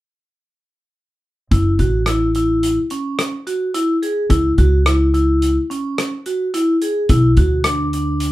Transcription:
1.51 1.76 F#1 medium
1.51 1.72 E4 medium
1.51 kick medium
1.51 closed hi-hat medium
1.79 2.77 A1 medium
1.79 2.00 F#4 medium
1.79 kick medium
1.79 closed hi-hat soft
2.06 2.28 E4 medium
2.06 cross-stick medium
2.06 closed hi-hat medium
2.35 2.77 E4 medium
2.35 closed hi-hat medium
2.63 closed hi-hat medium
2.90 3.32 C#4 medium
2.90 closed hi-hat soft
3.19 cross-stick medium
3.19 closed hi-hat medium
3.47 3.67 F#4 medium
3.47 closed hi-hat medium
3.74 3.95 E4 medium
3.74 closed hi-hat medium
4.02 4.23 G#4 medium
4.02 closed hi-hat soft
4.30 4.55 C#2 medium
4.30 4.51 E4 medium
4.30 kick medium
4.30 closed hi-hat medium
4.58 5.56 C#2 medium
4.58 4.79 F#4 medium
4.58 kick medium
4.58 closed hi-hat soft
4.86 5.07 E4 medium
4.86 cross-stick medium
4.86 closed hi-hat medium
5.14 5.55 E4 medium
5.14 closed hi-hat soft
5.42 closed hi-hat medium
5.70 6.11 C#4 medium
5.70 closed hi-hat soft
5.98 cross-stick medium
5.98 closed hi-hat medium
6.26 6.47 F#4 medium
6.26 closed hi-hat soft
6.54 6.74 E4 medium
6.54 closed hi-hat medium
6.82 7.02 G#4 medium
6.82 closed hi-hat soft
7.09 7.34 B1 medium
7.09 7.30 E4 medium
7.09 kick medium
7.09 closed hi-hat medium
7.37 8.31 D2 medium
7.37 7.58 F#4 medium
7.37 kick medium
7.37 closed hi-hat soft
7.64 7.87 D4 medium
7.64 cross-stick medium
7.64 closed hi-hat medium
7.93 8.31 D4 medium
7.93 closed hi-hat medium
8.20 closed hi-hat medium

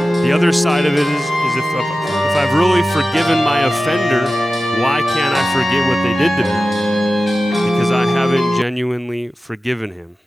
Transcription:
0.00 0.93 F3 medium
0.00 0.96 F3 medium
0.00 0.92 G#3 soft
0.00 0.92 F4 soft
0.00 0.97 G#4 medium
0.00 0.69 C5 medium
0.00 0.93 C5 soft
0.14 tambourine medium
0.69 0.97 F5 medium
0.69 tambourine soft
0.93 2.03 D#3 soft
0.93 2.01 A#3 soft
0.93 2.02 G4 soft
0.93 2.03 D#5 soft
0.97 2.09 D#3 medium
0.97 2.05 G4 medium
0.97 1.81 C6 loud
0.97 tambourine medium
1.80 2.07 A#5 medium
2.03 3.16 G2 medium
2.03 3.11 A#3 soft
2.03 3.12 G4 soft
2.03 3.12 D5 soft
2.03 3.14 D5 medium
2.03 2.87 A#5 medium
2.03 tambourine soft
2.07 3.12 G2 soft
2.35 tambourine medium
2.89 3.15 G5 medium
2.89 tambourine soft
3.13 5.31 A#2 medium
3.13 4.21 A#3 soft
3.13 4.21 F4 medium
3.13 4.23 D5 medium
3.13 4.22 F5 soft
3.13 3.73 F5 medium
3.13 tambourine medium
3.72 4.26 D#5 medium
4.22 5.30 A#3 medium
4.22 5.31 F4 soft
4.22 5.31 D5 medium
4.22 5.37 D5 medium
4.22 tambourine soft
4.26 5.06 D5 medium
4.53 tambourine medium
5.08 5.34 G5 medium
5.08 tambourine soft
5.31 6.41 F#2 medium
5.31 6.46 F#2 medium
5.31 6.40 A#3 soft
5.31 6.40 F#4 soft
5.31 6.41 C#5 medium
5.31 6.44 C#5 medium
5.31 6.16 A#5 medium
5.31 tambourine medium
6.18 6.44 G#5 medium
6.41 7.51 G#2 medium
6.41 7.49 C4 medium
6.41 7.50 D#4 soft
6.41 7.51 G#4 soft
6.41 7.52 C5 medium
6.45 7.54 G#2 medium
6.45 7.28 G#5 medium
6.45 tambourine soft
6.72 tambourine soft
7.26 7.54 G5 medium
7.26 tambourine soft
7.50 8.60 F3 medium
7.50 8.59 C4 soft
7.50 8.60 F4 soft
7.50 8.60 G#4 soft
7.54 8.62 F3 medium
7.54 8.62 G#4 medium
7.54 8.39 D6 loud
7.54 tambourine medium
8.37 8.62 C6 medium

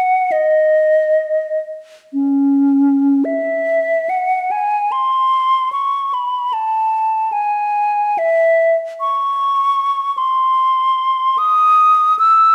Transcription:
0.00 0.33 F#5 medium
0.32 1.60 D#5 soft
2.13 3.26 C#4 soft
3.25 4.11 E5 medium
4.10 4.53 F#5 medium
4.51 4.93 G#5 medium
4.92 5.71 C6 medium
5.73 6.15 C#6 medium
6.14 6.55 B5 soft
6.53 7.34 A5 medium
7.32 8.20 G#5 medium
8.18 8.76 E5 medium
9.00 10.19 C#6 medium
10.18 11.40 C6 medium
11.38 12.18 D#6 medium
12.19 12.54 E6 medium

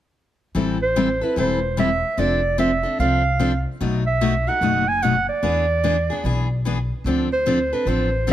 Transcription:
0.55 1.20 A1 medium
0.55 0.77 E3 medium
0.55 0.77 G3 medium
0.55 0.77 C4 medium
0.55 0.77 E4 medium
0.55 0.77 A4 medium
0.82 1.24 C5 medium
0.96 1.07 E3 medium
0.96 1.08 G3 medium
0.96 1.08 C4 medium
0.96 1.08 E4 medium
0.96 1.08 A4 medium
1.21 1.36 C4 soft
1.21 1.36 E4 soft
1.21 1.35 A4 soft
1.21 1.37 B4 medium
1.36 2.01 E1 medium
1.36 1.58 E3 medium
1.36 1.59 G3 medium
1.36 1.59 C4 medium
1.36 1.59 E4 medium
1.36 1.59 A4 medium
1.36 1.76 C5 medium
1.77 1.89 E3 medium
1.77 1.89 G3 medium
1.77 1.89 C4 medium
1.77 1.89 E4 medium
1.77 1.89 A4 medium
1.77 2.21 E5 loud
2.17 2.82 F1 medium
2.17 2.40 F3 medium
2.17 2.40 C4 medium
2.17 2.40 D4 medium
2.17 2.40 A4 medium
2.17 2.59 D5 medium
2.58 2.70 F3 medium
2.58 2.70 C4 medium
2.58 2.70 D4 medium
2.58 2.70 A4 medium
2.58 2.97 E5 medium
2.83 2.99 C4 soft
2.83 2.98 D4 soft
2.83 2.98 A4 medium
2.99 3.64 C2 medium
2.99 3.21 F3 medium
2.99 3.21 C4 medium
2.99 3.22 D4 medium
2.99 3.22 A4 medium
2.99 3.62 F5 medium
3.39 3.51 F3 medium
3.39 3.51 C4 medium
3.39 3.51 D4 medium
3.39 3.52 A4 medium
3.81 4.45 B1 medium
3.81 4.02 B2 medium
3.81 4.02 F#3 medium
3.81 4.03 A3 medium
3.81 4.03 D#4 medium
3.81 4.03 F#4 medium
4.07 4.50 E5 medium
4.21 4.33 B2 medium
4.21 4.33 F#3 medium
4.21 4.33 A3 medium
4.21 4.33 D#4 medium
4.21 4.33 F#4 medium
4.47 4.61 A3 soft
4.47 4.61 D#4 soft
4.47 4.61 F#4 soft
4.47 4.90 F#5 loud
4.61 5.26 F#1 medium
4.61 4.83 B2 medium
4.61 4.84 F#3 medium
4.61 4.84 A3 medium
4.61 4.84 D#4 medium
4.61 4.84 F#4 medium
4.88 5.04 G#5 loud
5.02 5.14 B2 medium
5.02 5.14 F#3 medium
5.02 5.14 A3 medium
5.02 5.15 D#4 medium
5.02 5.15 F#4 medium
5.02 5.28 F#5 loud
5.29 6.46 D5 medium
5.43 6.08 E2 medium
5.43 5.65 E3 medium
5.43 5.65 B3 medium
5.43 5.65 D4 medium
5.43 5.65 G#4 medium
5.84 5.95 E3 medium
5.84 5.95 B3 medium
5.84 5.96 D4 medium
5.84 5.96 G#4 medium
6.10 6.24 B3 soft
6.10 6.24 D4 medium
6.10 6.24 G#4 medium
6.24 6.89 B1 medium
6.24 6.46 E3 medium
6.24 6.47 B3 medium
6.24 6.47 D4 medium
6.24 6.47 G#4 medium
6.65 6.77 E3 medium
6.65 6.77 B3 medium
6.65 6.77 D4 medium
6.65 6.77 G#4 medium
7.04 7.70 D2 medium
7.04 7.27 D3 medium
7.04 7.28 F3 medium
7.04 7.28 C4 medium
7.04 7.28 D4 medium
7.04 7.28 A4 medium
7.33 7.75 C5 medium
7.46 7.58 D3 medium
7.46 7.58 F3 medium
7.46 7.58 C4 medium
7.46 7.58 D4 medium
7.46 7.58 A4 medium
7.73 7.86 C4 soft
7.73 7.87 D4 soft
7.73 7.86 A4 medium
7.73 7.90 B4 medium
7.85 8.33 A1 medium
7.85 8.09 D3 medium
7.85 8.09 F3 medium
7.85 8.09 C4 medium
7.85 8.09 D4 medium
7.85 8.09 A4 medium
7.85 8.28 C5 medium
8.27 8.33 D3 medium
8.27 8.33 F3 medium
8.27 8.33 C4 medium
8.27 8.33 D4 medium
8.27 8.33 A4 medium

